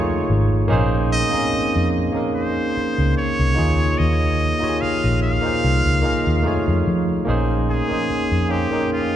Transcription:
Already playing: fingered electric bass F2, tine electric piano A3 D#4 F4 G#4 C#5, muted trumpet C#5
0.30 fingered electric bass G#1
0.68 fingered electric bass A#1, tine electric piano A#3 C#4 D#4 G#4
0.72 tine electric piano C5
1.12 muted trumpet D#5
1.31 tine electric piano A#3 C4 D#4 G#4, muted fingered electric bass stroke
1.35 tine electric piano C#4 D#5
1.53 muted fingered electric bass stroke
1.75 fingered electric bass F2
2.12 tine electric piano A#3 C#4 D#4 G#4
2.17 tine electric piano A#4
2.35 muted trumpet C5
2.77 muted fingered electric bass stroke
2.98 fingered electric bass C#2
3.17 muted trumpet C#5
3.39 fingered electric bass C2
3.55 fingered electric bass D#2, tine electric piano A#3 D#4 F4 G#4
3.59 tine electric piano C#5
3.98 fingered electric bass D#2, muted trumpet D#5
4.59 tine electric piano A#3 D#4 F4 G4, muted fingered electric bass stroke
4.64 tine electric piano C#5
4.69 tine electric piano G#4
4.81 muted trumpet F5, muted fingered electric bass stroke
5.04 fingered electric bass A#1
5.23 muted trumpet F5
5.41 tine electric piano A#3 D#4 F4 G#4
5.46 tine electric piano C5
5.64 fingered electric bass C2
5.86 fingered electric bass C#2
6.02 tine electric piano A#3 D#4 F4 G#4
6.06 tine electric piano D#5
6.27 fingered electric bass D#2
6.42 fingered electric bass F2, tine electric piano A3 D#4 F4 G#4
6.47 tine electric piano C#5
6.68 fingered electric bass F2
6.87 fingered electric bass F3
7.25 fingered electric bass A#1, tine electric piano A#3 C#4 D#4 G#4
7.30 tine electric piano C5
7.70 muted trumpet G#4
7.88 tine electric piano A#3 C#4 D#4 G#4, muted fingered electric bass stroke
7.93 tine electric piano C5
8.10 muted fingered electric bass stroke
8.31 fingered electric bass F2
8.49 tine electric piano A#3 C#4 D#4 G#4, muted trumpet G4
8.54 tine electric piano C5
8.71 tine electric piano A#3 C#4 D#4 G#4
8.76 tine electric piano A#4
8.93 muted trumpet F4

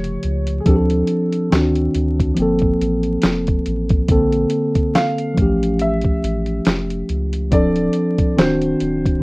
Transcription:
Already playing: sub bass F1, tine electric piano C#3 F3 A3 G4, upright piano C#5
0.04 closed hi-hat
0.23 sub bass C#2, closed hi-hat
0.47 closed hi-hat
0.60 upright piano G#4
0.65 sub bass D2, tine electric piano F3 C4 D4, upright piano A4, kick, closed hi-hat
0.69 tine electric piano G4
0.76 tine electric piano A4
0.90 closed hi-hat
1.07 closed hi-hat
1.32 closed hi-hat
1.50 sub bass D2, tine electric piano D#3 C4 D4 F#4, snare, clap, closed hi-hat
1.75 closed hi-hat
1.95 sub bass D2, closed hi-hat
2.20 kick, closed hi-hat
2.34 sub bass G1, tine electric piano F3 A#3, closed hi-hat
2.39 tine electric piano C4 A4
2.59 kick, closed hi-hat
2.81 sub bass A1, closed hi-hat
3.03 closed hi-hat
3.22 sub bass F1, snare, clap, closed hi-hat
3.47 kick, closed hi-hat
3.66 sub bass A1, closed hi-hat
3.89 kick, closed hi-hat
4.08 sub bass A#1, tine electric piano D3 A#3 C4 A4, kick, closed hi-hat
4.32 closed hi-hat
4.50 closed hi-hat
4.75 kick, closed hi-hat
4.95 upright piano F5, snare, clap, closed hi-hat
5.18 closed hi-hat
5.34 tine electric piano F3 A3, kick, closed hi-hat
5.38 sub bass A1, tine electric piano C#4 G4
5.63 closed hi-hat
5.79 upright piano E5, closed hi-hat
6.01 kick, closed hi-hat
6.24 sub bass A1, closed hi-hat
6.46 closed hi-hat
6.65 sub bass F1, snare, clap, closed hi-hat
6.90 closed hi-hat
7.09 sub bass C#2, closed hi-hat
7.33 closed hi-hat
7.51 sub bass D1, tine electric piano F3 C4 D4 A4, upright piano D5, kick, closed hi-hat
7.76 closed hi-hat
7.93 closed hi-hat
8.18 kick, closed hi-hat
8.36 sub bass D1, tine electric piano D#3 C4 D4 F#4, upright piano C5, snare, clap, closed hi-hat
8.61 closed hi-hat
8.80 sub bass D1, closed hi-hat
9.06 kick, closed hi-hat

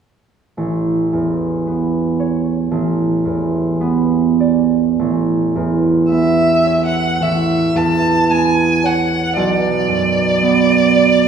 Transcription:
0.57 harp A1
1.13 harp E2
1.67 harp B3
2.20 harp C#5
2.71 harp A1
3.25 harp E2
3.81 harp B3
4.40 harp D5
4.99 harp A1
5.56 harp E2
6.11 harp B3, violin E5
6.66 harp C#5
6.86 violin F#5
7.20 harp A1, violin E5
7.75 harp E2, violin A5
8.29 harp B3, violin G#5
8.84 harp C#5, violin F#5
9.36 harp B1, violin D5
9.89 harp F#2
10.42 harp B3
10.95 harp D5

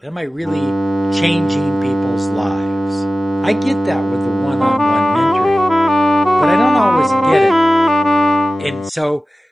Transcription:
0.42 accordion G2
4.61 cor anglais C4
4.78 accordion G2, cor anglais D4
5.15 cor anglais E4
5.32 cor anglais F#4
5.45 cor anglais G4
5.58 cor anglais F#4
5.70 cor anglais E4
5.88 cor anglais D4
6.25 cor anglais F#4
6.43 cor anglais D4
6.79 cor anglais B3
6.97 cor anglais C4
7.08 cor anglais C4
7.22 cor anglais C4
7.33 cor anglais G4
7.51 cor anglais E4
7.87 cor anglais D4
8.04 cor anglais D4

